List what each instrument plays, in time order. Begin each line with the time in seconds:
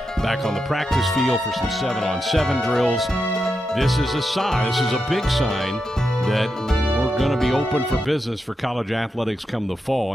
0.08 cavaquinho G#4 C#5 F5
0.15 upright bass C#3, cavaquinho F4 G#4, violin section C#5
0.20 cavaquinho C#5 F5
0.44 cavaquinho F4 G#4 C#5 F5
0.55 cavaquinho G#4 C#5 F5
0.80 cavaquinho G#4 C#5 F5
0.88 upright bass F#2, cavaquinho F#4 A#4, violin section A#5
0.93 cavaquinho C#5 E5
1.18 cavaquinho F#4 A#4 C#5 E5
1.28 cavaquinho A#4 C#5 E5
1.51 cavaquinho A#4 C#5 E5
1.62 upright bass F#3, cavaquinho F#4 A#4 C#5 E5, violin section F#5
1.89 cavaquinho F#4 A#4 C#5 E5
2.01 cavaquinho A#4 C#5 E5
2.10 violin section G5
2.25 cavaquinho A#4 C#5 E5
2.33 upright bass F#2, cavaquinho F#4, violin section F#5
2.38 cavaquinho A#4 C#5 E5
2.62 cavaquinho F#4 A#4 C#5 E5
2.75 cavaquinho A#4 C#5 E5
2.84 violin section E5
2.97 cavaquinho A#4 C#5 E5
3.08 upright bass F#3, cavaquinho F#4 A#4 C#5 E5, violin section E5
3.34 cavaquinho F#4 A#4 C#5 E5
3.45 cavaquinho A#4 C#5 E5
3.69 cavaquinho A#4 C#5 E5
3.80 upright bass B1, cavaquinho F#4 A4 B4 D5, violin section B4
4.06 cavaquinho F#4 A4 B4 D5
4.17 cavaquinho A4 B4 D5
4.39 cavaquinho A4 B4 D5
4.51 upright bass B2, cavaquinho F#4 A4 B4 D5, violin section F#5
4.76 cavaquinho F#4 A4 B4 D5
4.88 cavaquinho A4 B4 D5
5.12 cavaquinho A4 B4 D5
5.22 upright bass B1, cavaquinho F#4 A4 B4 D5, violin section D5
5.49 cavaquinho F#4 A4 B4 D5
5.60 cavaquinho A4 B4 D5
5.85 cavaquinho A4 B4 D5
5.95 upright bass B2, cavaquinho F#4 A4 B4 D5, violin section B4
6.23 cavaquinho F#4 A4 B4 D5
6.35 cavaquinho A4 B4 D5
6.56 cavaquinho A4 B4 D5
6.68 upright bass D2, cavaquinho D4 A4 D5 F#5, trumpet F#4, violin section D5
7.18 upright bass A1, cavaquinho D4 A4 D5 F#5
7.40 upright bass A1, cavaquinho D4 A4 D5 F#5, violin section E5
7.50 violin section F#5
7.59 violin section E5
7.68 violin section F#5
7.75 violin section E5
7.82 violin section F#5
7.90 upright bass D2, cavaquinho A4 D5 F#5, violin section E5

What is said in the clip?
back on the practice field for some seven on seven drills. This is a sign. This is a big sign that we're going to be open for business for college athletics come the fall.